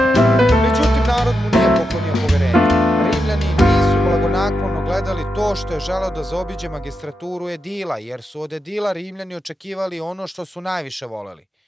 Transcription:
0.00 0.14 C4 medium
0.00 0.13 C5 medium
0.00 muted upright bass stroke soft
0.14 0.48 A1 medium
0.14 0.35 G3 medium
0.14 0.35 B3 medium
0.14 0.35 C4 medium
0.14 0.35 E4 medium
0.14 kick soft
0.14 hi-hat pedal medium
0.14 ride medium
0.39 0.50 B3 medium
0.39 0.51 B4 medium
0.49 0.82 D2 medium
0.49 1.02 A4 medium
0.49 ride medium
0.53 1.03 A3 medium
0.83 1.16 C2 medium
0.83 kick soft
0.83 hi-hat pedal soft
0.83 ride medium
1.05 ride soft
1.17 1.52 A1 medium
1.17 kick soft
1.17 ride medium
1.53 1.74 C2 medium
1.53 1.74 F#3 medium
1.53 1.74 A3 medium
1.53 1.74 C4 medium
1.53 1.74 E4 medium
1.53 kick soft
1.53 hi-hat pedal medium
1.53 ride medium
1.76 muted upright bass stroke soft
1.76 ride soft
1.90 2.27 G2 medium
1.90 kick soft
1.90 ride medium
2.14 snare medium
2.28 2.68 F2 medium
2.28 kick soft
2.28 hi-hat pedal medium
2.28 ride medium
2.54 3.10 A3 medium
2.54 3.10 B3 medium
2.54 3.10 D4 medium
2.54 3.09 F4 medium
2.69 3.11 E2 medium
2.69 kick soft
2.69 ride medium
3.12 3.58 D2 medium
3.12 kick soft
3.12 hi-hat pedal medium
3.12 ride medium
3.41 ride soft
3.58 6.90 G1 medium
3.58 6.94 G2 medium
3.58 6.95 G3 medium
3.58 6.96 B3 medium
3.58 6.96 F4 medium
3.58 kick medium
3.58 ride bell medium

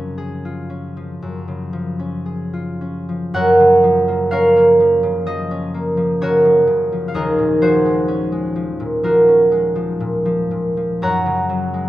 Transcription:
0.00 1.21 F#2 medium
0.00 1.47 C#3 soft
0.00 0.95 F3 soft
0.00 0.69 C#4 soft
0.00 2.99 A#4 medium
0.18 2.24 G#4 soft
0.45 2.52 F4 soft
0.70 1.98 C#4 soft
0.97 1.72 F3 soft
1.22 3.33 F#2 soft
1.48 3.37 C#3 soft
1.73 3.07 F3 soft
1.99 2.80 C#4 soft
2.26 3.38 G#4 soft
2.53 6.43 F4 soft
2.81 4.30 C#4 soft
3.09 3.82 F3 soft
3.34 7.18 F#2 medium
3.34 4.32 A#4 medium
3.34 4.32 C#5 medium
3.34 7.24 F#5 loud
3.60 5.02 C#3 soft
3.83 4.79 F3 medium
4.08 4.55 A#3 medium
4.31 5.50 C#4 medium
4.31 6.22 A#4 medium
4.31 6.21 C#5 medium
4.31 7.07 F5 medium
4.56 5.73 A#3 medium
4.80 5.26 F3 medium
5.03 6.20 C#3 medium
5.27 5.96 F3 medium
5.27 6.86 D#5 medium
5.51 8.07 C#4 medium
5.74 9.64 A#3 medium
5.97 6.44 F3 medium
6.21 6.66 C#3 medium
6.21 7.61 F#4 medium
6.21 7.15 A#4 medium
6.21 10.12 C#5 medium
6.45 6.91 F3 medium
6.67 7.18 C#3 medium
6.92 7.60 F3 soft
7.08 7.20 F5 medium
7.14 11.04 D#2 medium
7.14 7.61 G#4 medium
7.14 9.03 A#4 medium
7.14 11.05 D#5 medium
7.38 8.79 A#2 medium
7.61 8.54 F3 medium
7.61 9.04 F#4 medium
7.61 11.53 G#4 medium
7.61 10.06 C5 medium
7.85 8.31 G#3 medium
8.08 9.27 C#4 medium
8.32 9.50 G#3 medium
8.56 9.02 F3 soft
8.80 9.99 A#2 medium
9.03 9.74 F3 medium
9.03 11.07 F4 soft
9.03 11.89 F#4 medium
9.03 11.89 A#4 medium
9.28 11.89 C#4 medium
9.51 11.73 G#3 medium
9.76 10.24 F3 medium
10.00 10.50 A#2 medium
10.25 10.76 F3 medium
10.51 11.06 A#2 soft
10.77 11.06 F3 soft
11.02 11.89 F#2 medium
11.02 11.89 C#5 medium
11.02 11.89 F#5 medium
11.02 11.89 A#5 loud
11.26 11.89 C#3 medium
11.50 11.89 F#3 medium
11.74 11.89 G#3 medium

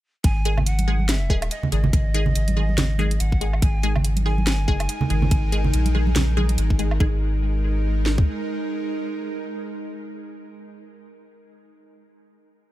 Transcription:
0.24 1.50 G#1 loud
0.24 0.66 G#5 loud
0.24 kick loud
0.24 closed hi-hat medium
0.45 0.56 D#3 medium
0.45 0.56 G#3 medium
0.45 0.56 G#4 loud
0.45 closed hi-hat medium
0.58 low conga medium
0.58 low woodblock medium
0.67 1.10 F#5 loud
0.67 closed hi-hat medium
0.79 closed hi-hat medium
0.79 high conga medium
0.88 0.98 D#3 medium
0.88 0.98 G#3 medium
0.88 0.98 G#4 loud
0.99 high conga medium
1.09 1.50 E5 loud
1.09 snare loud
1.09 closed hi-hat medium
1.30 1.45 D#3 loud
1.30 1.45 G#3 medium
1.30 1.45 G#4 loud
1.30 kick medium
1.42 closed hi-hat medium
1.42 low woodblock medium
1.51 1.71 D#5 medium
1.51 closed hi-hat medium
1.63 low conga medium
1.72 2.34 G#1 loud
1.72 1.87 D#3 medium
1.72 1.87 G#3 medium
1.72 1.87 G#4 medium
1.72 3.22 D#5 loud
1.72 closed hi-hat medium
1.84 low conga loud
1.93 kick loud
1.93 closed hi-hat medium
2.14 2.25 D#3 loud
2.14 2.25 G#3 medium
2.14 2.25 G#4 loud
2.14 closed hi-hat medium
2.26 low conga medium
2.35 3.19 G#1 medium
2.35 closed hi-hat medium
2.48 closed hi-hat medium
2.48 high conga medium
2.57 2.67 D#3 medium
2.57 2.67 G#3 medium
2.57 2.67 G#4 medium
2.69 high conga medium
2.78 snare loud
2.78 closed hi-hat medium
2.78 low conga loud
2.98 3.14 D#3 loud
2.98 3.14 G#3 medium
2.98 3.14 G#4 loud
2.98 high conga medium
3.11 closed hi-hat medium
3.20 3.61 G#1 loud
3.20 3.64 F#5 medium
3.20 closed hi-hat medium
3.32 kick medium
3.41 3.56 D#3 medium
3.41 3.56 G#3 medium
3.41 3.56 G#4 medium
3.41 closed hi-hat medium
3.53 low woodblock medium
3.62 4.50 G#1 medium
3.62 6.97 G#3 medium
3.62 6.97 D#4 medium
3.62 6.97 A#4 medium
3.62 4.00 G#5 loud
3.62 kick loud
3.62 closed hi-hat medium
3.83 3.94 D#3 medium
3.83 3.94 G#3 medium
3.83 3.94 G#4 loud
3.83 closed hi-hat medium
3.96 low conga medium
3.96 low woodblock medium
4.04 closed hi-hat medium
4.17 closed hi-hat medium
4.17 high conga medium
4.26 4.36 D#3 medium
4.26 4.36 G#3 medium
4.26 4.36 G#4 loud
4.26 6.54 G#5 loud
4.38 high conga medium
4.47 4.75 G1 medium
4.47 snare loud
4.47 closed hi-hat medium
4.68 4.83 D#3 loud
4.68 4.83 G#3 medium
4.68 4.83 G#4 loud
4.68 kick medium
4.75 4.88 F#1 medium
4.80 closed hi-hat medium
4.80 low woodblock medium
4.89 closed hi-hat medium
5.01 low conga medium
5.10 5.72 G#1 medium
5.10 5.25 D#3 medium
5.10 5.25 G#3 medium
5.10 5.25 G#4 medium
5.10 closed hi-hat medium
5.22 low conga loud
5.31 kick loud
5.31 closed hi-hat medium
5.52 5.63 D#3 medium
5.52 5.63 G#3 medium
5.52 5.63 G#4 loud
5.52 closed hi-hat medium
5.64 low conga medium
5.74 6.57 A#1 loud
5.74 closed hi-hat medium
5.86 closed hi-hat medium
5.86 high conga medium
5.95 6.05 D#3 medium
5.95 6.05 G#3 medium
5.95 6.05 G#4 medium
6.07 high conga medium
6.16 snare loud
6.16 closed hi-hat medium
6.16 low conga medium
6.37 6.52 D#3 loud
6.37 6.52 G#3 loud
6.37 6.52 G#4 loud
6.37 high conga medium
6.49 closed hi-hat medium
6.58 6.99 G#1 loud
6.58 closed hi-hat medium
6.70 kick medium
6.79 6.94 D#3 medium
6.79 6.94 G#3 medium
6.79 6.94 G#4 medium
6.79 closed hi-hat medium
6.91 low woodblock medium
7.00 8.23 G#1 loud
7.00 11.33 D#3 medium
7.00 11.14 G#3 medium
7.00 11.33 G#3 medium
7.00 11.14 D#4 medium
7.00 11.33 G#4 loud
7.00 11.14 A#4 loud
7.00 kick loud
8.06 snare medium
8.18 kick medium

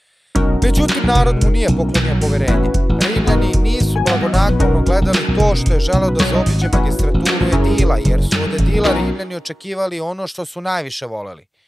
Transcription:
0.35 0.56 B1 loud
0.35 2.44 C#4 medium
0.35 2.44 D#4 medium
0.35 2.44 F#4 medium
0.35 2.44 A#4 medium
0.35 kick loud
0.35 closed hi-hat medium
0.35 muted conga medium
0.62 kick loud
0.62 closed hi-hat medium
0.62 muted conga medium
0.77 0.86 B1 medium
0.88 snare loud
0.88 clap loud
0.88 closed hi-hat loud
0.88 high conga medium
1.04 1.12 B1 medium
1.15 1.47 B2 medium
1.15 kick medium
1.15 closed hi-hat medium
1.15 low conga medium
1.41 kick loud
1.41 closed hi-hat loud
1.68 1.88 B1 medium
1.68 closed hi-hat medium
1.68 muted conga soft
1.68 low conga medium
1.94 2.22 B1 medium
1.94 snare loud
1.94 clap medium
1.94 closed hi-hat medium
1.94 high conga medium
2.09 high conga medium
2.21 2.42 G#1 medium
2.21 open hi-hat medium
2.48 2.68 A1 loud
2.48 2.55 B3 medium
2.48 3.28 E4 medium
2.48 3.27 F#4 medium
2.48 3.28 B4 medium
2.48 kick loud
2.48 closed hi-hat medium
2.48 muted conga medium
2.54 3.31 C#4 medium
2.74 kick medium
2.74 closed hi-hat medium
2.74 muted conga medium
2.89 2.98 A1 loud
3.01 snare loud
3.01 clap medium
3.01 closed hi-hat loud
3.01 high conga medium
3.16 3.25 A1 loud
3.27 3.48 G#2 medium
3.27 4.57 B3 medium
3.27 4.58 D#4 medium
3.27 4.58 F#4 medium
3.27 3.80 A#4 medium
3.27 kick medium
3.27 closed hi-hat medium
3.27 low conga medium
3.53 kick loud
3.53 closed hi-hat loud
3.53 low conga medium
3.80 4.01 G#1 medium
3.80 closed hi-hat medium
3.96 4.07 G#5 medium
4.06 4.18 G#2 loud
4.06 4.21 F#5 medium
4.06 snare loud
4.06 clap medium
4.06 closed hi-hat medium
4.06 high conga medium
4.21 4.33 D#5 medium
4.21 high conga medium
4.34 4.45 G#1 medium
4.34 4.48 C#5 medium
4.34 kick medium
4.34 open hi-hat medium
4.48 4.57 A#1 medium
4.48 4.74 B4 medium
4.60 4.80 B1 medium
4.60 6.68 C#4 medium
4.60 6.69 D#4 medium
4.60 6.69 F#4 medium
4.60 5.91 A#4 medium
4.60 kick loud
4.60 closed hi-hat medium
4.60 muted conga medium
4.87 kick medium
4.87 closed hi-hat medium
4.87 muted conga medium
5.02 5.11 B1 loud
5.13 snare loud
5.13 clap medium
5.13 closed hi-hat loud
5.13 high conga medium
5.28 5.37 B1 loud
5.40 5.71 B2 loud
5.40 kick medium
5.40 closed hi-hat medium
5.40 low conga medium
5.66 kick loud
5.66 closed hi-hat loud
5.93 6.13 B1 medium
5.93 closed hi-hat medium
5.93 muted conga soft
5.93 low conga medium
6.08 6.19 B4 medium
6.19 6.40 B1 loud
6.19 6.34 C#5 medium
6.19 snare loud
6.19 clap medium
6.19 closed hi-hat medium
6.19 high conga medium
6.34 6.60 D#5 medium
6.34 high conga medium
6.46 6.66 G#1 medium
6.46 open hi-hat medium
6.62 6.86 F#5 medium
6.73 6.93 A1 loud
6.73 7.51 C#4 medium
6.73 7.51 E4 medium
6.73 7.53 F#4 medium
6.73 7.53 B4 medium
6.73 kick loud
6.73 closed hi-hat medium
6.73 muted conga medium
6.99 kick medium
6.99 closed hi-hat medium
6.99 muted conga medium
7.14 7.23 A1 medium
7.25 snare loud
7.25 clap medium
7.25 closed hi-hat loud
7.25 high conga medium
7.40 7.49 A1 medium
7.52 7.72 F#2 medium
7.52 8.82 C#4 medium
7.52 8.82 E4 medium
7.52 8.83 G#4 medium
7.52 8.83 A#4 medium
7.52 kick medium
7.52 closed hi-hat medium
7.52 low conga medium
7.78 kick loud
7.78 closed hi-hat loud
7.78 low conga medium
8.05 8.25 F#1 medium
8.05 kick medium
8.05 closed hi-hat medium
8.05 muted conga soft
8.31 8.43 F#2 loud
8.31 snare loud
8.31 clap medium
8.31 closed hi-hat medium
8.31 high conga medium
8.47 high conga medium
8.58 8.70 G#1 medium
8.58 kick medium
8.58 closed hi-hat medium
8.73 8.82 A#1 medium
8.85 9.10 B1 medium
8.85 9.10 C#4 medium
8.85 9.10 D#4 medium
8.85 9.10 F#4 medium
8.85 9.10 A#4 medium
8.85 snare medium
8.85 clap medium
8.85 muted conga medium

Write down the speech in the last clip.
Međutim, narod mu nije poklonio poverenje. Rimljani nisu blagonaklono gledali to što je želeo da zaobiđe magistraturu Edila, jer su od Edila Rimljani očekivali ono što su najviše voleli,